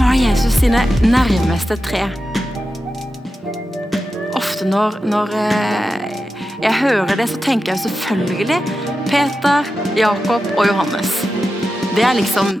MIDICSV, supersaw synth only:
0, 0, Header, 1, 2, 480
1, 0, Start_track
1, 0, Tempo, 394737
1, 1903, Time_signature, 4, 2, 24, 8
1, 15213, End_track
2, 0, Start_track
2, 0, Title_t, "Supersaw synth"
2, 0, Program_c, 0, 81
2, 0, Note_on_c, 0, 58, 75
2, 0, Note_on_c, 0, 63, 69
2, 0, Note_on_c, 0, 65, 69
2, 0, Note_on_c, 0, 67, 71
2, 0, Note_on_c, 0, 77, 84
2, 320, Note_off_c, 0, 65, 0
2, 320, Note_off_c, 0, 67, 0
2, 321, Note_off_c, 0, 58, 0
2, 321, Note_off_c, 0, 63, 0
2, 321, Note_off_c, 0, 77, 0
2, 349, Note_on_c, 0, 65, 90
2, 349, Note_on_c, 0, 72, 109
2, 350, Note_on_c, 0, 58, 100
2, 350, Note_on_c, 0, 63, 89
2, 350, Note_on_c, 0, 67, 93
2, 799, Note_off_c, 0, 65, 0
2, 799, Note_off_c, 0, 72, 0
2, 800, Note_off_c, 0, 58, 0
2, 800, Note_off_c, 0, 63, 0
2, 800, Note_off_c, 0, 67, 0
2, 830, Note_on_c, 0, 58, 91
2, 830, Note_on_c, 0, 65, 82
2, 831, Note_on_c, 0, 63, 84
2, 831, Note_on_c, 0, 67, 83
2, 831, Note_on_c, 0, 74, 102
2, 1155, Note_off_c, 0, 58, 0
2, 1155, Note_off_c, 0, 65, 0
2, 1155, Note_off_c, 0, 67, 0
2, 1155, Note_off_c, 0, 74, 0
2, 1156, Note_off_c, 0, 63, 0
2, 1180, Note_on_c, 0, 58, 90
2, 1180, Note_on_c, 0, 65, 82
2, 1180, Note_on_c, 0, 67, 80
2, 1181, Note_on_c, 0, 63, 82
2, 1875, Note_off_c, 0, 58, 0
2, 1875, Note_off_c, 0, 63, 0
2, 1875, Note_off_c, 0, 65, 0
2, 1875, Note_off_c, 0, 67, 0
2, 9581, Note_on_c, 0, 62, 80
2, 9581, Note_on_c, 0, 67, 80
2, 9582, Note_on_c, 0, 58, 87
2, 9582, Note_on_c, 0, 63, 79
2, 9582, Note_on_c, 0, 72, 94
2, 9920, Note_off_c, 0, 58, 0
2, 9920, Note_off_c, 0, 62, 0
2, 9920, Note_off_c, 0, 63, 0
2, 9920, Note_off_c, 0, 67, 0
2, 9920, Note_off_c, 0, 72, 0
2, 9949, Note_on_c, 0, 58, 90
2, 9949, Note_on_c, 0, 63, 82
2, 9949, Note_on_c, 0, 67, 84
2, 9949, Note_on_c, 0, 72, 99
2, 9950, Note_on_c, 0, 62, 84
2, 10399, Note_off_c, 0, 58, 0
2, 10399, Note_off_c, 0, 62, 0
2, 10399, Note_off_c, 0, 63, 0
2, 10399, Note_off_c, 0, 67, 0
2, 10399, Note_off_c, 0, 72, 0
2, 10428, Note_on_c, 0, 62, 67
2, 10428, Note_on_c, 0, 63, 70
2, 10428, Note_on_c, 0, 67, 71
2, 10428, Note_on_c, 0, 74, 85
2, 10429, Note_on_c, 0, 58, 77
2, 10639, Note_off_c, 0, 58, 0
2, 10639, Note_off_c, 0, 62, 0
2, 10639, Note_off_c, 0, 63, 0
2, 10639, Note_off_c, 0, 67, 0
2, 10639, Note_off_c, 0, 74, 0
2, 10668, Note_on_c, 0, 63, 90
2, 10668, Note_on_c, 0, 67, 92
2, 10668, Note_on_c, 0, 74, 108
2, 10669, Note_on_c, 0, 58, 98
2, 10669, Note_on_c, 0, 62, 87
2, 10879, Note_off_c, 0, 58, 0
2, 10879, Note_off_c, 0, 62, 0
2, 10879, Note_off_c, 0, 63, 0
2, 10879, Note_off_c, 0, 67, 0
2, 10879, Note_off_c, 0, 74, 0
2, 10909, Note_on_c, 0, 62, 73
2, 10909, Note_on_c, 0, 74, 86
2, 10910, Note_on_c, 0, 58, 80
2, 10910, Note_on_c, 0, 63, 74
2, 10910, Note_on_c, 0, 67, 72
2, 11075, Note_off_c, 0, 62, 0
2, 11075, Note_off_c, 0, 67, 0
2, 11075, Note_off_c, 0, 74, 0
2, 11076, Note_off_c, 0, 58, 0
2, 11076, Note_off_c, 0, 63, 0
2, 11149, Note_on_c, 0, 63, 77
2, 11149, Note_on_c, 0, 72, 91
2, 11150, Note_on_c, 0, 58, 84
2, 11150, Note_on_c, 0, 62, 76
2, 11150, Note_on_c, 0, 67, 76
2, 11315, Note_off_c, 0, 63, 0
2, 11315, Note_off_c, 0, 72, 0
2, 11316, Note_off_c, 0, 58, 0
2, 11316, Note_off_c, 0, 62, 0
2, 11316, Note_off_c, 0, 67, 0
2, 11500, Note_on_c, 0, 57, 73
2, 11500, Note_on_c, 0, 65, 68
2, 11500, Note_on_c, 0, 67, 68
2, 11500, Note_on_c, 0, 77, 80
2, 11501, Note_on_c, 0, 63, 67
2, 11839, Note_off_c, 0, 57, 0
2, 11839, Note_off_c, 0, 65, 0
2, 11839, Note_off_c, 0, 67, 0
2, 11839, Note_off_c, 0, 77, 0
2, 11840, Note_off_c, 0, 63, 0
2, 11870, Note_on_c, 0, 72, 109
2, 11871, Note_on_c, 0, 57, 96
2, 11871, Note_on_c, 0, 63, 87
2, 11871, Note_on_c, 0, 65, 86
2, 11871, Note_on_c, 0, 67, 90
2, 12320, Note_off_c, 0, 57, 0
2, 12320, Note_off_c, 0, 63, 0
2, 12320, Note_off_c, 0, 65, 0
2, 12320, Note_off_c, 0, 67, 0
2, 12320, Note_off_c, 0, 72, 0
2, 12348, Note_on_c, 0, 57, 90
2, 12348, Note_on_c, 0, 63, 80
2, 12348, Note_on_c, 0, 65, 81
2, 12348, Note_on_c, 0, 67, 82
2, 12349, Note_on_c, 0, 74, 97
2, 12674, Note_off_c, 0, 57, 0
2, 12674, Note_off_c, 0, 63, 0
2, 12674, Note_off_c, 0, 65, 0
2, 12674, Note_off_c, 0, 67, 0
2, 12674, Note_off_c, 0, 74, 0
2, 12700, Note_on_c, 0, 63, 80
2, 12700, Note_on_c, 0, 74, 97
2, 12701, Note_on_c, 0, 57, 86
2, 12701, Note_on_c, 0, 65, 78
2, 12701, Note_on_c, 0, 67, 77
2, 13395, Note_off_c, 0, 57, 0
2, 13395, Note_off_c, 0, 63, 0
2, 13395, Note_off_c, 0, 65, 0
2, 13395, Note_off_c, 0, 67, 0
2, 13395, Note_off_c, 0, 74, 0
2, 13420, Note_on_c, 0, 69, 80
2, 13421, Note_on_c, 0, 58, 86
2, 13421, Note_on_c, 0, 65, 81
2, 13421, Note_on_c, 0, 67, 82
2, 13421, Note_on_c, 0, 72, 97
2, 13759, Note_off_c, 0, 67, 0
2, 13759, Note_off_c, 0, 69, 0
2, 13759, Note_off_c, 0, 72, 0
2, 13760, Note_off_c, 0, 58, 0
2, 13760, Note_off_c, 0, 65, 0
2, 13789, Note_on_c, 0, 67, 85
2, 13789, Note_on_c, 0, 72, 106
2, 13790, Note_on_c, 0, 58, 95
2, 13790, Note_on_c, 0, 65, 84
2, 13790, Note_on_c, 0, 69, 84
2, 14239, Note_off_c, 0, 67, 0
2, 14239, Note_off_c, 0, 72, 0
2, 14240, Note_off_c, 0, 58, 0
2, 14240, Note_off_c, 0, 65, 0
2, 14240, Note_off_c, 0, 69, 0
2, 14269, Note_on_c, 0, 58, 74
2, 14269, Note_on_c, 0, 67, 71
2, 14269, Note_on_c, 0, 69, 70
2, 14269, Note_on_c, 0, 74, 87
2, 14270, Note_on_c, 0, 65, 70
2, 14479, Note_off_c, 0, 58, 0
2, 14479, Note_off_c, 0, 67, 0
2, 14479, Note_off_c, 0, 69, 0
2, 14479, Note_off_c, 0, 74, 0
2, 14480, Note_off_c, 0, 65, 0
2, 14509, Note_on_c, 0, 67, 92
2, 14510, Note_on_c, 0, 65, 88
2, 14510, Note_on_c, 0, 69, 91
2, 14510, Note_on_c, 0, 74, 110
2, 14511, Note_on_c, 0, 58, 97
2, 14719, Note_off_c, 0, 67, 0
2, 14720, Note_off_c, 0, 58, 0
2, 14720, Note_off_c, 0, 65, 0
2, 14720, Note_off_c, 0, 69, 0
2, 14720, Note_off_c, 0, 74, 0
2, 14750, Note_on_c, 0, 58, 78
2, 14750, Note_on_c, 0, 65, 73
2, 14750, Note_on_c, 0, 67, 72
2, 14750, Note_on_c, 0, 74, 90
2, 14751, Note_on_c, 0, 69, 73
2, 14915, Note_off_c, 0, 67, 0
2, 14916, Note_off_c, 0, 58, 0
2, 14916, Note_off_c, 0, 65, 0
2, 14916, Note_off_c, 0, 69, 0
2, 14916, Note_off_c, 0, 74, 0
2, 14990, Note_on_c, 0, 65, 78
2, 14990, Note_on_c, 0, 67, 78
2, 14990, Note_on_c, 0, 69, 76
2, 14990, Note_on_c, 0, 72, 94
2, 14991, Note_on_c, 0, 58, 83
2, 15155, Note_off_c, 0, 69, 0
2, 15156, Note_off_c, 0, 58, 0
2, 15156, Note_off_c, 0, 65, 0
2, 15156, Note_off_c, 0, 67, 0
2, 15156, Note_off_c, 0, 72, 0
2, 15213, End_track
0, 0, End_of_file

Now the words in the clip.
var Jesus sine nærmeste tre? Ofte når, når eh, jeg hører det, så tenker jeg selvfølgelig Peter, Jakob og Johannes. Det er liksom